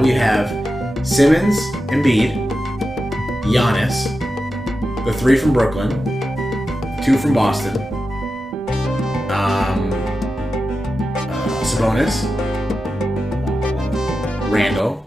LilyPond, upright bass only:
\new Staff \with { instrumentName = "Upright bass" } { \clef bass \time 4/4 \key g \phrygian \tempo 4 = 194 aes,,4. g,,4 b,,8 c,4~ | c,4. g,,4. aes,,4~ | aes,,4. g,,4 b,,8 c,4~ | c,4. g,,4. aes,,4~ |
aes,,4. g,,4. c,4~ | c,4. g,,4. aes,,4~ | aes,,4. g,,4 r4. | c,4. g,,4. aes,,4~ |
aes,,4. g,,4. c,4~ | c,4. g,,4. aes,,4~ | aes,,4. g,,4. c,4~ | c,4. g,,4. aes,,4 | }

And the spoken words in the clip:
we have Simmons, Embiid, Giannis, the three from Brooklyn, the two from Boston, um, uh, Sabonis, Nine. Randle.